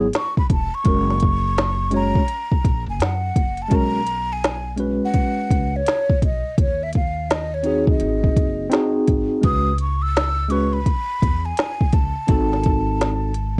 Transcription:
0.14 0.37 C#6 loud
0.14 snare loud
0.14 closed hi-hat loud
0.37 0.50 B5 medium
0.37 kick medium
0.50 0.69 E1 loud
0.50 0.76 A5 loud
0.50 kick medium
0.50 closed hi-hat medium
0.75 1.94 C#6 loud
0.84 2.12 F#1 loud
0.84 1.13 G#3 medium
0.84 1.14 C#4 medium
0.84 1.14 F#4 medium
0.84 1.15 A#4 medium
0.84 kick loud
0.84 closed hi-hat medium
1.10 snare soft
1.20 kick medium
1.20 closed hi-hat medium
1.58 snare loud
1.58 closed hi-hat medium
1.90 2.20 G#3 medium
1.90 2.20 C#4 medium
1.90 2.21 F#4 medium
1.90 2.22 C#5 medium
1.90 closed hi-hat medium
1.95 2.85 A#5 loud
2.15 kick medium
2.28 closed hi-hat medium
2.51 kick medium
2.64 2.84 A#1 loud
2.64 kick loud
2.64 closed hi-hat medium
2.86 2.98 F#1 medium
2.86 3.04 G#5 medium
3.00 3.30 F#2 loud
3.00 3.63 F#5 medium
3.00 snare loud
3.00 closed hi-hat loud
3.36 3.66 F#1 medium
3.36 kick medium
3.36 closed hi-hat medium
3.57 closed hi-hat soft
3.62 3.77 A5 medium
3.68 4.98 B1 loud
3.68 3.98 G#3 medium
3.68 3.99 C#4 medium
3.68 3.99 F#4 medium
3.68 4.00 A#4 medium
3.68 kick loud
3.68 closed hi-hat medium
3.75 4.34 A#5 loud
4.06 closed hi-hat medium
4.33 4.74 G#5 medium
4.44 snare loud
4.44 closed hi-hat medium
4.76 5.80 G#3 medium
4.76 5.80 C#4 medium
4.76 5.81 F#4 medium
4.76 5.81 B4 medium
4.76 closed hi-hat medium
5.05 5.78 F#5 medium
5.14 kick medium
5.14 closed hi-hat medium
5.50 5.80 C#2 medium
5.50 kick medium
5.50 closed hi-hat medium
5.76 6.24 C#5 loud
5.87 snare loud
5.87 closed hi-hat loud
6.10 kick loud
6.22 6.41 B1 loud
6.22 6.57 D#5 medium
6.22 kick medium
6.22 closed hi-hat medium
6.58 8.02 D#2 medium
6.58 6.85 C#5 medium
6.58 kick loud
6.58 closed hi-hat medium
6.83 6.95 E5 medium
6.93 7.32 F5 medium
6.93 kick medium
6.93 closed hi-hat medium
7.30 7.56 D#5 medium
7.30 snare loud
7.30 closed hi-hat medium
7.54 7.89 C#5 medium
7.63 8.66 C4 medium
7.63 8.67 D#4 medium
7.63 8.67 F#4 medium
7.63 8.68 G#4 medium
7.63 closed hi-hat medium
7.87 8.92 D#5 medium
7.87 kick loud
8.00 8.30 G#1 medium
8.00 closed hi-hat medium
8.24 kick medium
8.37 8.66 F#1 medium
8.37 kick loud
8.37 closed hi-hat medium
8.70 9.42 C4 medium
8.70 9.43 D#4 medium
8.70 9.42 F#4 medium
8.70 9.44 G#4 medium
8.70 snare loud
8.70 closed hi-hat loud
9.08 9.27 G#1 medium
9.08 kick medium
9.08 closed hi-hat medium
9.41 10.82 C#2 loud
9.41 9.70 G#3 medium
9.41 9.71 C#4 medium
9.41 9.71 F#4 medium
9.41 9.72 B4 medium
9.41 9.78 D#6 loud
9.41 kick loud
9.41 closed hi-hat medium
9.78 10.04 C#6 loud
9.78 closed hi-hat medium
10.02 10.52 E6 loud
10.17 snare loud
10.17 closed hi-hat medium
10.49 10.78 G#3 medium
10.49 10.78 C#4 medium
10.49 10.79 F#4 medium
10.49 10.79 B4 medium
10.49 10.75 C#6 loud
10.49 closed hi-hat medium
10.74 11.47 B5 loud
10.86 kick medium
10.86 closed hi-hat medium
11.22 11.52 E2 loud
11.22 kick loud
11.22 closed hi-hat medium
11.46 11.96 G#5 loud
11.57 snare loud
11.57 closed hi-hat loud
11.81 kick medium
11.93 12.12 C#2 loud
11.93 13.59 A5 medium
11.93 kick loud
11.93 closed hi-hat medium
12.27 13.55 G#1 loud
12.27 13.30 C4 medium
12.27 13.31 D#4 medium
12.27 13.31 F#4 medium
12.27 13.32 A4 medium
12.27 kick loud
12.27 closed hi-hat medium
12.53 snare soft
12.64 kick medium
12.64 closed hi-hat medium
13.01 snare loud
13.01 closed hi-hat medium
13.34 closed hi-hat medium

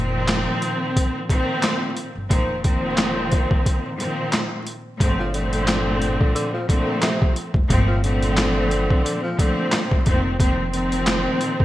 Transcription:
0.00 0.45 F1 loud
0.00 1.19 A#2 loud
0.00 1.20 D#3 medium
0.00 1.20 F3 loud
0.00 1.20 C4 loud
0.28 snare loud
0.28 clap loud
0.28 closed hi-hat medium
0.62 closed hi-hat medium
0.96 kick medium
0.96 closed hi-hat loud
1.29 2.08 A#2 loud
1.29 2.08 D#3 medium
1.29 2.08 F3 medium
1.29 2.09 C4 loud
1.29 kick medium
1.29 closed hi-hat medium
1.62 snare loud
1.62 clap loud
1.62 closed hi-hat medium
1.97 closed hi-hat medium
2.15 2.30 G1 medium
2.29 3.46 F1 loud
2.29 2.61 A#2 medium
2.29 2.62 D#3 medium
2.29 2.62 F3 medium
2.29 2.62 C4 loud
2.29 kick loud
2.29 closed hi-hat medium
2.64 3.90 A#2 loud
2.64 3.90 D#3 loud
2.64 3.90 F3 loud
2.64 3.91 C4 loud
2.64 kick loud
2.64 closed hi-hat medium
2.97 snare loud
2.97 clap loud
2.97 closed hi-hat medium
3.32 kick loud
3.32 closed hi-hat medium
3.51 kick loud
3.66 kick medium
3.66 closed hi-hat medium
3.98 4.61 A#2 medium
3.98 4.62 D#3 medium
3.98 4.62 F3 medium
3.98 4.62 C4 loud
3.98 closed hi-hat medium
4.32 snare loud
4.32 clap loud
4.32 closed hi-hat medium
4.67 closed hi-hat medium
5.00 6.16 G1 loud
5.00 5.31 A#2 medium
5.00 5.32 F3 medium
5.00 5.32 A3 medium
5.00 5.32 C4 loud
5.00 kick loud
5.00 closed hi-hat medium
5.20 5.33 F3 medium
5.34 6.59 A#2 loud
5.34 6.31 D3 medium
5.34 6.59 F3 loud
5.34 6.59 A3 loud
5.34 6.60 C4 loud
5.34 closed hi-hat medium
5.53 closed hi-hat medium
5.67 snare loud
5.67 clap loud
5.67 closed hi-hat loud
6.02 closed hi-hat medium
6.21 kick loud
6.35 6.52 D3 loud
6.35 closed hi-hat loud
6.54 6.68 F3 medium
6.69 7.47 A#2 loud
6.69 6.99 D3 medium
6.69 7.48 F3 loud
6.69 7.48 A3 loud
6.69 7.48 C4 loud
6.69 kick medium
6.69 closed hi-hat medium
7.02 7.33 C3 medium
7.02 snare loud
7.02 clap loud
7.02 closed hi-hat medium
7.22 kick loud
7.36 closed hi-hat medium
7.54 7.66 F1 medium
7.54 kick loud
7.69 8.86 G1 loud
7.69 8.01 A#2 loud
7.69 8.01 F3 loud
7.69 8.01 A3 medium
7.69 8.02 C4 loud
7.69 kick loud
7.69 closed hi-hat medium
7.88 8.02 F3 medium
8.04 9.29 A#2 loud
8.04 9.01 D3 medium
8.04 9.29 F3 loud
8.04 9.29 A3 loud
8.04 9.30 C4 loud
8.04 closed hi-hat medium
8.23 closed hi-hat medium
8.37 snare loud
8.37 clap loud
8.37 closed hi-hat medium
8.71 closed hi-hat medium
8.90 kick loud
9.04 9.21 D3 loud
9.04 closed hi-hat loud
9.23 9.37 F3 medium
9.38 10.01 A#2 loud
9.38 9.88 D3 medium
9.38 10.01 F3 loud
9.38 10.02 A3 medium
9.38 10.02 C4 loud
9.38 kick medium
9.38 closed hi-hat medium
9.72 snare loud
9.72 clap loud
9.72 closed hi-hat medium
9.91 kick loud
10.06 11.24 F1 loud
10.06 10.37 A#2 loud
10.06 10.38 D#3 medium
10.06 10.38 F3 medium
10.06 10.38 C4 loud
10.06 kick loud
10.06 closed hi-hat medium
10.38 10.70 A#2 loud
10.38 10.71 D#3 medium
10.38 10.71 F3 medium
10.38 10.71 C4 loud
10.38 kick loud
10.38 closed hi-hat medium
10.72 11.64 A#2 loud
10.72 11.64 D#3 medium
10.72 11.64 F3 loud
10.72 11.64 C4 loud
10.72 closed hi-hat medium
10.92 closed hi-hat medium
11.07 snare loud
11.07 clap loud
11.07 closed hi-hat medium
11.41 closed hi-hat medium
11.60 kick loud

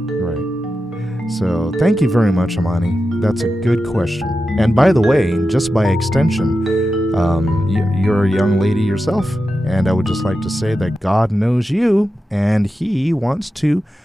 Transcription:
0.00 0.88 B2 medium
0.00 0.26 D4 medium
0.08 0.54 A4 medium
0.36 0.81 D4 medium
0.64 0.92 F#3 medium
0.92 2.54 A#2 medium
1.19 1.63 A3 medium
1.47 1.91 D4 medium
1.73 2.19 A4 medium
2.02 2.47 D4 medium
2.29 2.58 F3 medium
2.57 4.18 G2 medium
2.85 3.29 A#3 medium
3.11 3.56 F4 medium
3.40 3.84 A#4 loud
3.67 4.11 F4 medium
3.95 4.22 D3 medium
4.22 5.81 E2 loud
4.48 4.93 G#3 medium
4.77 5.21 E4 medium
5.04 5.47 G#4 loud
5.32 5.75 E4 medium
5.58 5.85 B2 medium
5.85 7.44 F#2 loud
6.12 6.55 A3 medium
6.38 6.82 E4 medium
6.66 7.10 A4 loud
6.93 7.37 E4 medium
7.20 7.48 C#3 medium
7.48 9.14 G2 loud
7.75 8.21 F#3 medium
8.04 8.49 B3 medium
8.32 8.78 F#4 loud
8.61 9.07 B3 medium
8.89 9.19 D3 medium
9.19 10.90 B2 medium
9.48 9.94 D#3 medium
9.77 10.24 A3 medium
10.06 10.53 D#4 medium
10.35 10.83 A3 medium
10.66 10.95 D#3 medium

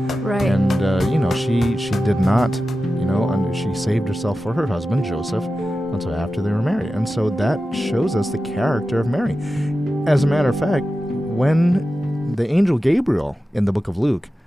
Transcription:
0.00 0.37 C3 medium
0.00 0.11 G4 medium
0.09 cajon slap medium
0.40 1.59 C3 loud
0.40 1.02 C4 medium
0.40 cajon bass medium
0.40 cajon slap soft
0.70 cajon slap medium
0.86 cajon slap soft
1.00 1.32 G4 medium
1.00 cajon bass medium
1.17 cajon slap soft
1.31 1.93 C4 medium
1.31 cajon slap medium
1.62 cajon bass medium
1.62 cajon slap soft
1.93 2.21 C3 medium
1.93 2.53 G4 medium
1.93 cajon slap medium
2.23 2.81 C3 medium
2.23 cajon bass soft
2.38 cajon bass soft
2.53 cajon slap soft
2.68 cajon slap soft
2.84 4.02 F3 medium
2.84 3.14 C4 medium
3.15 3.76 A4 medium
3.76 4.35 C4 medium
4.37 4.65 C4 medium
4.67 5.25 C4 medium
4.98 5.28 F4 medium
5.28 6.47 F3 medium
5.28 5.59 C4 medium
5.59 6.20 A4 medium
6.19 6.80 C4 medium
6.81 7.09 C4 medium
7.11 7.69 C4 medium
7.42 7.73 F4 medium
7.72 8.91 G3 medium
7.72 8.03 B3 medium
8.02 8.64 G4 medium
8.64 9.26 B3 medium
9.26 9.55 D3 medium
9.56 10.14 D3 medium
9.87 10.18 G4 medium
10.17 11.36 G3 medium
10.17 10.48 B3 medium
10.48 11.09 G4 medium
11.10 11.71 B3 medium
11.72 12.00 D3 medium
12.03 12.35 D3 medium

